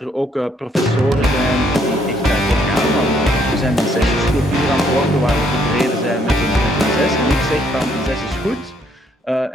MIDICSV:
0, 0, Header, 1, 7, 480
1, 0, Start_track
1, 0, Tempo, 505051
1, 1179, Time_signature, 4, 2, 24, 8
1, 8810, End_track
2, 0, Start_track
2, 0, Title_t, "Distorted electric guitar"
2, 0, Program_c, 0, 30
2, 1178, Note_on_c, 0, 43, 93
2, 1184, Note_on_c, 0, 50, 104
2, 1186, Note_on_c, 0, 55, 114
2, 1642, Note_off_c, 0, 43, 0
2, 1655, Note_off_c, 0, 50, 0
2, 1656, Note_off_c, 0, 55, 0
2, 2137, Note_on_c, 0, 55, 86
2, 2140, Note_on_c, 0, 62, 95
2, 2146, Note_on_c, 0, 67, 96
2, 2372, Note_off_c, 0, 55, 0
2, 2373, Note_off_c, 0, 62, 0
2, 2376, Note_off_c, 0, 67, 0
2, 2376, Note_on_c, 0, 43, 88
2, 2382, Note_on_c, 0, 50, 106
2, 2387, Note_on_c, 0, 55, 98
2, 2607, Note_off_c, 0, 50, 0
2, 2612, Note_off_c, 0, 43, 0
2, 2617, Note_off_c, 0, 55, 0
2, 2618, Note_on_c, 0, 50, 89
2, 2623, Note_on_c, 0, 57, 84
2, 2627, Note_on_c, 0, 62, 95
2, 3093, Note_off_c, 0, 50, 0
2, 3096, Note_off_c, 0, 57, 0
2, 3098, Note_off_c, 0, 62, 0
2, 3104, Note_on_c, 0, 48, 97
2, 3106, Note_on_c, 0, 55, 105
2, 3111, Note_on_c, 0, 60, 105
2, 3336, Note_off_c, 0, 48, 0
2, 3337, Note_off_c, 0, 55, 0
2, 3340, Note_off_c, 0, 60, 0
2, 3342, Note_on_c, 0, 43, 73
2, 3348, Note_on_c, 0, 50, 76
2, 3535, Note_off_c, 0, 43, 0
2, 3538, Note_off_c, 0, 50, 0
2, 3824, Note_on_c, 0, 46, 92
2, 3829, Note_on_c, 0, 58, 99
2, 3830, Note_on_c, 0, 53, 99
2, 4057, Note_off_c, 0, 46, 0
2, 4060, Note_off_c, 0, 53, 0
2, 4060, Note_off_c, 0, 58, 0
2, 4069, Note_on_c, 0, 43, 59
2, 4076, Note_on_c, 0, 50, 76
2, 4259, Note_off_c, 0, 43, 0
2, 4263, Note_off_c, 0, 50, 0
2, 4313, Note_on_c, 0, 41, 93
2, 4316, Note_on_c, 0, 48, 100
2, 4323, Note_on_c, 0, 53, 104
2, 4783, Note_off_c, 0, 41, 0
2, 4784, Note_off_c, 0, 48, 0
2, 4788, Note_off_c, 0, 53, 0
2, 4792, Note_on_c, 0, 50, 73
2, 4793, Note_on_c, 0, 43, 62
2, 4982, Note_off_c, 0, 43, 0
2, 4982, Note_off_c, 0, 50, 0
2, 5031, Note_on_c, 0, 43, 102
2, 5032, Note_on_c, 0, 50, 108
2, 5034, Note_on_c, 0, 55, 108
2, 5493, Note_off_c, 0, 43, 0
2, 5503, Note_off_c, 0, 50, 0
2, 5503, Note_off_c, 0, 55, 0
2, 5980, Note_on_c, 0, 55, 101
2, 5989, Note_on_c, 0, 62, 99
2, 5991, Note_on_c, 0, 67, 101
2, 6216, Note_off_c, 0, 55, 0
2, 6221, Note_off_c, 0, 62, 0
2, 6222, Note_off_c, 0, 67, 0
2, 6226, Note_on_c, 0, 43, 91
2, 6228, Note_on_c, 0, 50, 90
2, 6231, Note_on_c, 0, 55, 98
2, 6451, Note_off_c, 0, 50, 0
2, 6459, Note_off_c, 0, 43, 0
2, 6462, Note_off_c, 0, 55, 0
2, 6463, Note_on_c, 0, 50, 92
2, 6470, Note_on_c, 0, 62, 102
2, 6471, Note_on_c, 0, 57, 97
2, 6934, Note_off_c, 0, 50, 0
2, 6938, Note_on_c, 0, 48, 94
2, 6941, Note_off_c, 0, 57, 0
2, 6941, Note_off_c, 0, 62, 0
2, 6949, Note_on_c, 0, 55, 93
2, 6951, Note_on_c, 0, 60, 106
2, 7414, Note_off_c, 0, 48, 0
2, 7419, Note_off_c, 0, 55, 0
2, 7420, Note_off_c, 0, 60, 0
2, 7422, Note_on_c, 0, 50, 93
2, 7423, Note_on_c, 0, 57, 106
2, 7430, Note_on_c, 0, 62, 106
2, 7646, Note_off_c, 0, 62, 0
2, 7654, Note_off_c, 0, 57, 0
2, 7655, Note_off_c, 0, 50, 0
2, 7658, Note_on_c, 0, 55, 89
2, 7658, Note_on_c, 0, 62, 107
2, 7664, Note_on_c, 0, 67, 97
2, 7893, Note_off_c, 0, 55, 0
2, 7893, Note_off_c, 0, 62, 0
2, 7896, Note_off_c, 0, 67, 0
2, 7904, Note_on_c, 0, 60, 92
2, 7905, Note_on_c, 0, 53, 86
2, 7912, Note_on_c, 0, 65, 98
2, 8378, Note_off_c, 0, 60, 0
2, 8378, Note_on_c, 0, 57, 88
2, 8380, Note_off_c, 0, 53, 0
2, 8380, Note_on_c, 0, 50, 91
2, 8389, Note_off_c, 0, 65, 0
2, 8389, Note_on_c, 0, 62, 94
2, 8810, Note_off_c, 0, 50, 0
2, 8810, Note_off_c, 0, 57, 0
2, 8810, Note_off_c, 0, 62, 0
2, 8810, End_track
3, 0, Start_track
3, 0, Title_t, "Picked electric bass"
3, 0, Program_c, 1, 34
3, 1175, Note_on_c, 1, 31, 88
3, 1624, Note_off_c, 1, 31, 0
3, 2142, Note_on_c, 1, 43, 94
3, 2365, Note_off_c, 1, 43, 0
3, 2381, Note_on_c, 1, 31, 98
3, 2605, Note_off_c, 1, 31, 0
3, 2622, Note_on_c, 1, 38, 94
3, 3069, Note_off_c, 1, 38, 0
3, 3105, Note_on_c, 1, 36, 85
3, 3328, Note_off_c, 1, 36, 0
3, 3346, Note_on_c, 1, 31, 78
3, 3568, Note_off_c, 1, 31, 0
3, 3818, Note_on_c, 1, 34, 90
3, 4044, Note_off_c, 1, 34, 0
3, 4063, Note_on_c, 1, 31, 86
3, 4288, Note_off_c, 1, 31, 0
3, 4306, Note_on_c, 1, 29, 101
3, 4753, Note_off_c, 1, 29, 0
3, 4779, Note_on_c, 1, 31, 76
3, 5006, Note_off_c, 1, 31, 0
3, 5023, Note_on_c, 1, 31, 98
3, 5472, Note_off_c, 1, 31, 0
3, 5984, Note_on_c, 1, 43, 88
3, 6209, Note_off_c, 1, 43, 0
3, 6227, Note_on_c, 1, 31, 106
3, 6450, Note_off_c, 1, 31, 0
3, 6464, Note_on_c, 1, 38, 96
3, 6911, Note_off_c, 1, 38, 0
3, 6938, Note_on_c, 1, 36, 94
3, 7387, Note_off_c, 1, 36, 0
3, 7417, Note_on_c, 1, 38, 91
3, 7643, Note_off_c, 1, 38, 0
3, 7658, Note_on_c, 1, 43, 97
3, 7883, Note_off_c, 1, 43, 0
3, 7904, Note_on_c, 1, 41, 86
3, 8348, Note_off_c, 1, 41, 0
3, 8376, Note_on_c, 1, 38, 93
3, 8810, Note_off_c, 1, 38, 0
3, 8810, End_track
4, 0, Start_track
4, 0, Title_t, "Muted distorted electric guitar strokes"
4, 1654, Note_on_c, 9, 29, 65
4, 1749, Note_off_c, 9, 29, 0
4, 5505, Note_on_c, 9, 29, 61
4, 5600, Note_off_c, 9, 29, 0
4, 8810, End_track
5, 0, Start_track
5, 0, Title_t, "Muted overdriven electric guitar strokes"
5, 1651, Note_on_c, 9, 29, 60
5, 1746, Note_off_c, 9, 29, 0
5, 5514, Note_on_c, 9, 29, 54
5, 5609, Note_off_c, 9, 29, 0
5, 8810, End_track
6, 0, Start_track
6, 0, Title_t, "Muted picked electric bass strokes"
6, 1661, Note_on_c, 9, 29, 39
6, 1756, Note_off_c, 9, 29, 0
6, 5497, Note_on_c, 9, 29, 43
6, 5592, Note_off_c, 9, 29, 0
6, 8810, End_track
7, 0, Start_track
7, 0, Title_t, "Drums"
7, 714, Note_on_c, 9, 38, 70
7, 809, Note_off_c, 9, 38, 0
7, 817, Note_on_c, 9, 48, 82
7, 912, Note_off_c, 9, 48, 0
7, 941, Note_on_c, 9, 47, 79
7, 1036, Note_off_c, 9, 47, 0
7, 1062, Note_on_c, 9, 43, 95
7, 1157, Note_off_c, 9, 43, 0
7, 1176, Note_on_c, 9, 46, 52
7, 1181, Note_on_c, 9, 36, 91
7, 1271, Note_off_c, 9, 46, 0
7, 1276, Note_off_c, 9, 36, 0
7, 1659, Note_on_c, 9, 46, 72
7, 1671, Note_on_c, 9, 38, 112
7, 1754, Note_off_c, 9, 46, 0
7, 1766, Note_off_c, 9, 38, 0
7, 2144, Note_on_c, 9, 36, 96
7, 2147, Note_on_c, 9, 46, 60
7, 2239, Note_off_c, 9, 36, 0
7, 2242, Note_off_c, 9, 46, 0
7, 2384, Note_on_c, 9, 36, 111
7, 2479, Note_off_c, 9, 36, 0
7, 2623, Note_on_c, 9, 46, 66
7, 2635, Note_on_c, 9, 38, 105
7, 2718, Note_off_c, 9, 46, 0
7, 2730, Note_off_c, 9, 38, 0
7, 3102, Note_on_c, 9, 46, 55
7, 3103, Note_on_c, 9, 36, 100
7, 3197, Note_off_c, 9, 46, 0
7, 3198, Note_off_c, 9, 36, 0
7, 3583, Note_on_c, 9, 46, 65
7, 3594, Note_on_c, 9, 38, 124
7, 3678, Note_off_c, 9, 46, 0
7, 3689, Note_off_c, 9, 38, 0
7, 3822, Note_on_c, 9, 36, 111
7, 3917, Note_off_c, 9, 36, 0
7, 4061, Note_on_c, 9, 46, 58
7, 4064, Note_on_c, 9, 36, 94
7, 4156, Note_off_c, 9, 46, 0
7, 4160, Note_off_c, 9, 36, 0
7, 4546, Note_on_c, 9, 46, 61
7, 4558, Note_on_c, 9, 38, 117
7, 4641, Note_off_c, 9, 46, 0
7, 4653, Note_off_c, 9, 38, 0
7, 5025, Note_on_c, 9, 46, 57
7, 5026, Note_on_c, 9, 36, 95
7, 5120, Note_off_c, 9, 46, 0
7, 5121, Note_off_c, 9, 36, 0
7, 5506, Note_on_c, 9, 46, 66
7, 5517, Note_on_c, 9, 38, 114
7, 5601, Note_off_c, 9, 46, 0
7, 5612, Note_off_c, 9, 38, 0
7, 5986, Note_on_c, 9, 36, 107
7, 5987, Note_on_c, 9, 46, 59
7, 6082, Note_off_c, 9, 36, 0
7, 6082, Note_off_c, 9, 46, 0
7, 6227, Note_on_c, 9, 36, 114
7, 6322, Note_off_c, 9, 36, 0
7, 6459, Note_on_c, 9, 46, 65
7, 6471, Note_on_c, 9, 38, 121
7, 6555, Note_off_c, 9, 46, 0
7, 6566, Note_off_c, 9, 38, 0
7, 6943, Note_on_c, 9, 46, 61
7, 6945, Note_on_c, 9, 36, 101
7, 7038, Note_off_c, 9, 46, 0
7, 7040, Note_off_c, 9, 36, 0
7, 7420, Note_on_c, 9, 46, 68
7, 7431, Note_on_c, 9, 38, 126
7, 7515, Note_off_c, 9, 46, 0
7, 7526, Note_off_c, 9, 38, 0
7, 7663, Note_on_c, 9, 36, 108
7, 7758, Note_off_c, 9, 36, 0
7, 7904, Note_on_c, 9, 36, 101
7, 7906, Note_on_c, 9, 46, 57
7, 7999, Note_off_c, 9, 36, 0
7, 8001, Note_off_c, 9, 46, 0
7, 8378, Note_on_c, 9, 36, 66
7, 8473, Note_off_c, 9, 36, 0
7, 8618, Note_on_c, 9, 36, 85
7, 8713, Note_off_c, 9, 36, 0
7, 8751, Note_on_c, 9, 38, 88
7, 8810, Note_off_c, 9, 38, 0
7, 8810, End_track
0, 0, End_of_file